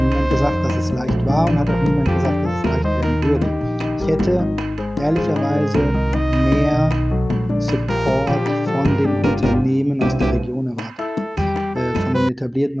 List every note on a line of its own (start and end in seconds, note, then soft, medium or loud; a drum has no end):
0.00 0.45 C2 medium
0.00 0.25 D#3 medium
0.00 0.25 D#4 medium
0.00 1.10 C5 loud
0.00 0.25 D#5 medium
0.12 high conga soft
0.12 high timbale medium
0.12 claves medium
0.31 0.63 D#3 medium
0.31 0.63 D#4 medium
0.31 0.64 D#5 medium
0.31 high bongo medium
0.31 high conga medium
0.31 high timbale medium
0.50 0.87 F2 medium
0.50 high bongo soft
0.50 high conga soft
0.70 0.86 D#3 medium
0.70 0.87 D#4 medium
0.70 0.87 D#5 medium
0.70 high bongo medium
0.70 high conga soft
0.70 high timbale medium
0.70 claves medium
0.89 1.08 C2 medium
0.89 1.22 A3 medium
0.89 1.22 A4 medium
0.89 1.22 C5 medium
0.89 high bongo soft
0.89 high conga soft
1.08 2.00 A#1 loud
1.08 high bongo soft
1.08 low bongo medium
1.08 high conga medium
1.08 high timbale medium
1.08 low timbale medium
1.28 1.61 D3 medium
1.28 1.61 D4 medium
1.28 1.61 D5 medium
1.28 high bongo soft
1.28 high conga medium
1.47 high bongo medium
1.47 high conga soft
1.47 high timbale medium
1.47 claves medium
1.67 1.99 F3 medium
1.67 2.00 F4 medium
1.67 2.00 A#4 medium
1.67 2.04 A#4 medium
1.67 high conga soft
1.67 high timbale medium
1.86 high bongo medium
1.86 high conga medium
2.06 2.60 F2 medium
2.06 2.22 F3 medium
2.06 2.22 F4 medium
2.06 2.47 G4 medium
2.06 2.23 A4 medium
2.06 high bongo soft
2.06 high conga soft
2.06 low conga medium
2.06 high timbale medium
2.06 claves medium
2.25 2.42 D3 medium
2.25 2.42 D4 medium
2.25 2.42 D5 medium
2.25 high bongo medium
2.25 high conga soft
2.25 high timbale medium
2.44 2.77 F3 medium
2.44 2.77 F4 medium
2.44 2.77 A4 medium
2.44 2.65 A4 medium
2.44 high bongo soft
2.44 high conga soft
2.64 3.55 D#2 loud
2.64 2.83 A#4 medium
2.64 high bongo soft
2.64 low bongo medium
2.64 high conga medium
2.64 high timbale medium
2.64 low timbale medium
2.64 claves medium
2.83 3.00 D#3 medium
2.83 3.00 D#4 medium
2.83 3.02 C5 loud
2.83 3.00 D#5 medium
2.83 high bongo soft
2.83 high conga medium
3.03 3.35 D#3 medium
3.03 3.36 D#4 medium
3.03 3.22 A#4 medium
3.03 3.36 D#5 medium
3.03 high bongo medium
3.03 high timbale medium
3.22 3.37 A4 medium
3.22 high conga soft
3.22 high timbale loud
3.22 claves medium
3.36 3.44 F4 medium
3.41 3.74 D#3 medium
3.41 3.74 D#4 medium
3.41 4.20 G4 medium
3.41 3.74 D#5 medium
3.41 high bongo medium
3.41 high conga medium
3.41 high timbale medium
3.61 3.97 A#1 medium
3.61 high bongo soft
3.61 high conga soft
3.80 3.97 D#3 medium
3.80 3.97 D#4 medium
3.80 3.97 D#5 medium
3.80 high bongo medium
3.80 high conga soft
3.80 high timbale medium
3.80 claves medium
4.00 4.18 A1 medium
4.00 4.32 G3 medium
4.00 4.33 G4 medium
4.00 4.33 A#4 medium
4.00 high bongo soft
4.00 high conga soft
4.19 5.11 G#1 medium
4.19 high bongo soft
4.19 low bongo medium
4.19 high conga medium
4.19 high timbale medium
4.19 low timbale medium
4.39 4.71 D#3 medium
4.39 4.71 D#4 medium
4.39 4.71 D#5 medium
4.39 high bongo soft
4.39 high conga medium
4.58 high bongo medium
4.58 high timbale loud
4.58 claves medium
4.78 5.10 G#3 medium
4.78 5.10 G#4 medium
4.78 5.10 C5 medium
4.78 high conga soft
4.78 high timbale medium
4.97 5.38 F4 medium
4.97 high bongo medium
4.97 high conga medium
5.16 5.71 G#2 medium
5.16 5.33 G#3 medium
5.16 5.33 G#4 medium
5.16 5.33 C5 medium
5.16 high bongo soft
5.16 high conga soft
5.16 low conga medium
5.16 high timbale medium
5.16 claves medium
5.36 5.52 D#3 medium
5.36 5.52 D#4 medium
5.36 5.76 G#4 medium
5.36 5.52 D#5 medium
5.36 high bongo medium
5.36 high conga soft
5.36 high timbale medium
5.55 5.87 G#3 medium
5.55 5.87 G#4 medium
5.55 5.88 C5 medium
5.55 high bongo soft
5.55 high conga soft
5.74 6.66 C2 medium
5.74 6.16 A#4 medium
5.74 high bongo soft
5.74 low bongo medium
5.74 high conga medium
5.74 high timbale medium
5.74 low timbale medium
5.74 claves medium
5.94 6.10 D#3 medium
5.94 6.10 D#4 medium
5.94 6.11 D#5 medium
5.94 high bongo soft
5.94 high conga medium
6.13 6.46 D#3 medium
6.13 6.46 D#4 medium
6.13 6.46 D#5 medium
6.13 7.31 D#5 loud
6.13 high bongo medium
6.13 high conga soft
6.13 high timbale medium
6.33 high conga soft
6.33 high timbale medium
6.33 claves medium
6.52 6.84 D#3 medium
6.52 6.84 D#4 medium
6.52 6.85 D#5 medium
6.52 high bongo medium
6.52 high conga medium
6.52 high timbale medium
6.71 7.26 B1 medium
6.71 high bongo soft
6.71 high conga soft
6.91 7.07 D#3 medium
6.91 7.07 D#4 medium
6.91 7.08 D#5 medium
6.91 high bongo medium
6.91 high conga soft
6.91 high timbale medium
6.91 claves medium
7.10 7.43 F#3 medium
7.10 7.43 F#4 medium
7.10 7.43 A4 medium
7.10 high bongo soft
7.10 high conga soft
7.30 8.21 A#1 medium
7.30 high bongo soft
7.30 low bongo medium
7.30 high conga medium
7.30 high timbale medium
7.49 7.81 D3 medium
7.49 7.81 D4 medium
7.49 7.81 D5 medium
7.49 high bongo soft
7.49 high conga medium
7.68 high bongo medium
7.68 high conga soft
7.68 high timbale loud
7.68 claves medium
7.88 8.20 F3 medium
7.88 8.20 F4 medium
7.88 8.21 G4 medium
7.88 8.29 A#4 loud
7.88 high conga soft
7.88 high timbale medium
8.07 high bongo medium
8.07 high conga medium
8.27 8.81 A#2 medium
8.27 8.43 F3 medium
8.27 8.43 F4 medium
8.27 8.66 G4 loud
8.27 8.43 G4 medium
8.27 high bongo soft
8.27 high conga soft
8.27 low conga medium
8.27 high timbale medium
8.27 claves medium
8.46 8.63 D3 medium
8.46 8.63 D4 medium
8.46 8.63 D5 medium
8.46 high bongo medium
8.46 high conga soft
8.46 high timbale medium
8.65 8.98 F3 medium
8.65 8.98 F4 medium
8.65 8.98 G4 medium
8.65 8.88 A4 loud
8.65 high bongo soft
8.65 high conga soft
8.85 9.21 G2 medium
8.85 9.07 A#4 loud
8.85 high bongo soft
8.85 low bongo medium
8.85 high conga medium
8.85 high timbale medium
8.85 low timbale medium
8.85 claves medium
9.04 9.21 D3 medium
9.04 9.21 D4 medium
9.04 9.24 G4 medium
9.04 9.21 D5 medium
9.04 high bongo soft
9.04 high conga medium
9.24 9.38 G1 loud
9.24 9.37 D4 loud
9.24 9.37 F4 loud
9.24 9.37 G4 medium
9.24 9.34 A#4 medium
9.24 low bongo loud
9.24 high conga loud
9.24 high timbale loud
9.24 claves medium
9.43 9.58 G1 medium
9.43 9.56 D4 loud
9.43 9.56 F4 loud
9.43 9.56 G4 loud
9.43 9.53 A#4 medium
9.43 low bongo loud
9.43 high conga loud
9.43 high timbale loud
9.43 claves medium
10.01 10.16 C2 medium
10.01 10.14 C4 medium
10.01 10.14 E4 medium
10.01 10.11 G4 medium
10.01 10.14 G4 medium
10.01 low bongo loud
10.01 high conga loud
10.01 high timbale medium
10.01 claves loud
10.20 10.35 C2 medium
10.20 10.33 C4 medium
10.20 10.33 E4 medium
10.20 10.33 G4 medium
10.20 10.31 G4 loud
10.20 low bongo medium
10.20 high conga loud
10.20 high timbale medium
10.20 claves loud
10.79 high bongo medium
10.79 high conga soft
10.79 high timbale medium
10.79 claves medium
10.98 11.30 E4 medium
10.98 11.35 A4 medium
10.98 11.31 E5 medium
10.98 11.31 E6 medium
10.98 high conga soft
10.98 high timbale medium
11.17 high bongo medium
11.17 high conga medium
11.37 11.92 E2 medium
11.37 11.69 G3 medium
11.37 11.69 G4 medium
11.37 11.74 G4 medium
11.37 11.70 G5 medium
11.37 high bongo soft
11.37 high conga soft
11.37 low conga medium
11.37 high timbale medium
11.37 claves medium
11.56 high bongo medium
11.56 high conga soft
11.56 high timbale medium
11.76 12.08 E4 medium
11.76 12.12 A4 loud
11.76 12.08 E5 medium
11.76 12.08 E6 medium
11.76 high bongo soft
11.76 high conga soft
11.95 12.29 F#2 medium
11.95 high bongo soft
11.95 low bongo medium
11.95 high conga medium
11.95 high timbale medium
11.95 low timbale medium
11.95 claves medium
12.14 12.29 C4 medium
12.14 12.29 B4 loud
12.14 12.29 C5 medium
12.14 12.29 C6 medium
12.14 high bongo soft
12.14 high conga medium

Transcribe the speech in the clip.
niemand gesagt, dass es leicht war und hat auch niemand gesagt, dass es leicht werden würde. Ich hätte ehrlicherweise mehr Support von den Unternehmen aus der Region erwartet. Äh, von den etablierten